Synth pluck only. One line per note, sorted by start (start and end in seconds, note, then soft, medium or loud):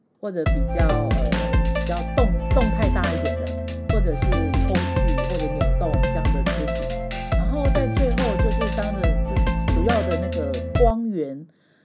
0.46 0.87 E5 loud
0.89 1.50 D5 medium
1.53 1.70 C5 medium
1.75 2.16 D5 medium
2.18 2.58 E5 loud
2.61 3.01 C5 medium
3.04 3.20 D5 medium
3.25 3.86 E5 medium
3.90 4.30 E5 loud
4.32 4.93 D5 loud
4.96 5.13 C5 medium
5.18 5.58 D5 medium
5.61 6.01 E5 loud
6.03 6.44 C5 loud
6.46 6.63 D5 medium
6.68 7.28 E5 medium
7.32 7.72 E5 loud
7.75 8.35 D5 medium
8.39 8.56 C5 medium
8.61 9.01 D5 loud
9.04 9.44 E5 loud
9.47 9.87 C5 medium
9.90 10.06 D5 medium
10.11 10.71 E5 medium
10.76 10.91 E5 loud